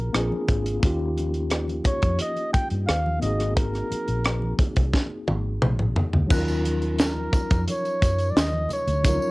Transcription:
Already playing: tine electric piano A#3 C#4 F4 F#4 G#4, flugelhorn A#4
0.13 fingered electric bass A#1, tine electric piano A#3 C4 D4 F4 G#4, cross-stick, closed hi-hat, muted conga
0.31 muted fingered electric bass stroke, muted conga, high conga
0.48 fingered electric bass G#1, kick, closed hi-hat, low conga
0.66 closed hi-hat
0.80 fingered electric bass D#2, tine electric piano A#3 C#4 D#4, kick, closed hi-hat
0.85 tine electric piano F4 G4
0.99 muted conga
1.17 closed hi-hat, high conga
1.34 closed hi-hat
1.50 cross-stick, closed hi-hat, muted conga
1.68 closed hi-hat, high conga
1.84 flugelhorn C#5, muted fingered electric bass stroke, kick, closed hi-hat, high conga, low conga
2.02 fingered electric bass F2, kick, closed hi-hat
2.19 flugelhorn D#5, closed hi-hat, high conga
2.36 closed hi-hat, muted conga
2.53 flugelhorn G5, muted fingered electric bass stroke, kick, closed hi-hat, high conga
2.70 fingered electric bass G2, closed hi-hat
2.87 fingered electric bass D#2, flugelhorn F5, cross-stick, closed hi-hat
3.06 muted conga, high conga
3.19 fingered electric bass G#1, tine electric piano A#3 C4 D#4, flugelhorn D#5, closed hi-hat, low conga
3.24 tine electric piano F#4 G#4
3.40 cross-stick, closed hi-hat
3.56 flugelhorn A#4, kick, closed hi-hat
3.74 cross-stick, closed hi-hat, muted conga
3.91 muted fingered electric bass stroke, closed hi-hat, high conga
4.08 fingered electric bass A#1, closed hi-hat
4.25 cross-stick, closed hi-hat, muted conga
4.42 muted conga, high conga
4.59 muted fingered electric bass stroke, kick, closed hi-hat, high conga, low conga
4.76 fingered electric bass C2, kick, closed hi-hat
4.94 kick, snare, high conga
5.10 muted conga
5.27 fingered electric bass G#1, high tom, high conga
5.62 fingered electric bass A#1, mid tom, muted conga
5.79 mid tom, high conga
5.96 floor tom, low conga
6.13 fingered electric bass D2, floor tom
6.27 fingered electric bass D#2, tine electric piano F#3 C#4 D#4, kick, crash, tambourine
6.31 tine electric piano F4 A#4, celesta F#6
6.48 closed hi-hat, tambourine, muted conga
6.65 closed hi-hat, high conga
6.82 closed hi-hat
6.99 flugelhorn A#4, snare, closed hi-hat, tambourine, muted conga
7.16 muted conga, high conga
7.33 muted fingered electric bass stroke, kick, closed hi-hat, tambourine, high conga, low conga
7.50 fingered electric bass F2, kick, closed hi-hat, tambourine
7.68 flugelhorn C#5, closed hi-hat, tambourine, high conga
7.85 closed hi-hat, tambourine
8.01 fingered electric bass F#2, kick, closed hi-hat, tambourine, high conga
8.18 closed hi-hat, tambourine
8.30 flugelhorn D5
8.36 fingered electric bass D#2, flugelhorn D#5, snare, closed hi-hat, tambourine, muted conga
8.53 muted conga, high conga
8.69 closed hi-hat, tambourine, low conga
8.73 flugelhorn C#5
8.87 fingered electric bass D2, closed hi-hat, tambourine, low conga
9.02 tine electric piano F3 C#4 D#4, kick, closed hi-hat, tambourine
9.07 tine electric piano F#3 F4 A#4
9.22 tambourine

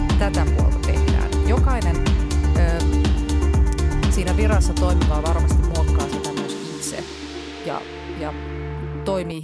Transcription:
Already playing: ambient pad D3 D4 G4 A#4
0.10 synth pluck F4, kick, snare, shaker
0.22 synth pluck D4, shaker
0.34 analog synth bass D2, synth pluck D4, closed hi-hat, shaker
0.47 analog synth bass D2, synth pluck F4, shaker
0.59 synth pluck D4, kick, shaker
0.71 synth pluck D4, shaker
0.83 analog synth bass D2, synth pluck F4, closed hi-hat, shaker
0.96 analog synth bass D2, synth pluck D4, shaker
1.08 synth pluck D4, kick, snare, shaker
1.21 synth pluck F4, shaker
1.33 analog synth bass D2, synth pluck D4, closed hi-hat, shaker
1.45 analog synth bass D2, synth pluck D4, shaker
1.57 synth pluck F4, kick, shaker
1.70 synth pluck D4, shaker
1.82 analog synth bass D2, synth pluck D4, closed hi-hat, shaker
1.94 analog synth bass D1, synth pluck F4, shaker
2.06 synth pluck D4, kick, snare, shaker
2.19 synth pluck D4, shaker
2.31 analog synth bass D2, synth pluck F4, closed hi-hat, shaker
2.44 analog synth bass D2, synth pluck D4, shaker
2.55 synth pluck D4, kick, shaker
2.68 synth pluck F4, shaker
2.80 analog synth bass D2, synth pluck D4, closed hi-hat, shaker
2.93 analog synth bass D2, synth pluck D4, shaker
3.05 synth pluck F4, kick, snare, shaker
3.17 synth pluck D4, shaker
3.29 analog synth bass D2, synth pluck D4, closed hi-hat, shaker
3.42 analog synth bass D2, synth pluck F4, shaker
3.54 synth pluck D4, kick, shaker
3.66 synth pluck D4, shaker
3.78 analog synth bass D2, synth pluck F4, closed hi-hat, shaker
3.91 analog synth bass D1, synth pluck D4, shaker
4.03 synth pluck D4, kick, snare, shaker
4.16 synth pluck F4, shaker
4.28 analog synth bass D2, synth pluck D4, closed hi-hat, shaker
4.40 analog synth bass D2, synth pluck D4, shaker
4.52 synth pluck F4, kick, shaker
4.65 synth pluck D4, shaker
4.77 analog synth bass D2, synth pluck D4, snare, closed hi-hat, shaker
4.89 analog synth bass D2, synth pluck F4, shaker
5.01 synth pluck D4, kick, snare, shaker
5.14 synth pluck D4, shaker
5.26 analog synth bass D2, synth pluck F4, closed hi-hat, shaker
5.39 analog synth bass D2, synth pluck D4, shaker
5.51 synth pluck D4, kick, shaker
5.63 synth pluck F4, shaker
5.75 analog synth bass D2, synth pluck D4, closed hi-hat, shaker
5.88 analog synth bass D2, synth pluck D4, shaker
6.00 synth pluck F4, snare, shaker
6.12 synth pluck D4, snare, shaker
6.24 synth pluck D4, closed hi-hat, shaker
6.37 synth pluck F4, snare, shaker
6.49 ambient pad D2 D3 F4 A4, synth pluck D4, downlifter
6.62 synth pluck F4
6.74 synth pluck D4
6.86 synth pluck D4
6.98 synth pluck F4
7.11 synth pluck D4
7.23 synth pluck D4
7.35 synth pluck F4
7.47 synth pluck D4
7.60 synth pluck D4
7.72 synth pluck F4
7.85 synth pluck D4
7.97 synth pluck D4
8.09 synth pluck F4
8.21 synth pluck D4
8.34 synth pluck D4
8.46 synth pluck F4
8.58 synth pluck D4
8.70 synth pluck D4
8.83 synth pluck F4
8.95 synth pluck D4
9.08 synth pluck D4
9.19 synth pluck F4

